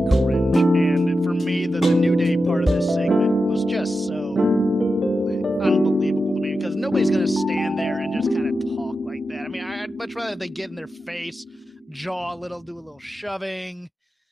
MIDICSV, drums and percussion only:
0, 0, Header, 1, 2, 480
1, 0, Start_track
1, 0, Key_signature, 0, "minor"
1, 0, Tempo, 851064
1, 302, Time_signature, 6, 3, 24, 8
1, 7721, End_track
2, 0, Start_track
2, 0, Title_t, "Drums"
2, 60, Note_on_c, 9, 42, 54
2, 63, Note_on_c, 9, 36, 78
2, 117, Note_off_c, 9, 42, 0
2, 119, Note_off_c, 9, 36, 0
2, 302, Note_on_c, 9, 42, 63
2, 358, Note_off_c, 9, 42, 0
2, 542, Note_on_c, 9, 42, 43
2, 599, Note_off_c, 9, 42, 0
2, 786, Note_on_c, 9, 42, 63
2, 842, Note_off_c, 9, 42, 0
2, 1025, Note_on_c, 9, 42, 74
2, 1029, Note_on_c, 9, 37, 92
2, 1081, Note_off_c, 9, 42, 0
2, 1085, Note_off_c, 9, 37, 0
2, 1266, Note_on_c, 9, 42, 45
2, 1322, Note_off_c, 9, 42, 0
2, 1500, Note_on_c, 9, 42, 52
2, 1503, Note_on_c, 9, 36, 76
2, 1557, Note_off_c, 9, 42, 0
2, 1560, Note_off_c, 9, 36, 0
2, 7721, End_track
0, 0, End_of_file